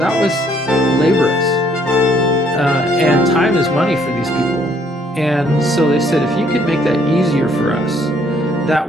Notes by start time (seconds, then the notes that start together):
Already playing: C3 E3 C4 G4
0.07 E4 E5
0.28 E4 E5
0.47 G4 G5
0.67 C2 C3 F3 C4 F4 A4 A5
1.12 A4 A5
1.72 F4 F5
1.85 C2 F3 C4 A4 A5
2.46 A4 A5
2.66 F4 F5
2.85 F4 F5
3.03 C2 F3 C4
3.50 F4 F5
3.65 C4 C5
4.22 C2 F3 C4 F4 F5
5.44 D2 D3 F3 A#3 F4 A#4
6.05 F3 A#3 D4 D5
6.26 D4 D5
6.46 F4 F5
6.66 F3 A#3 D4 D5
7.29 F3 A#3 A#4
7.50 D4 D5
7.71 A3 A4
7.92 F3 A#3 A#4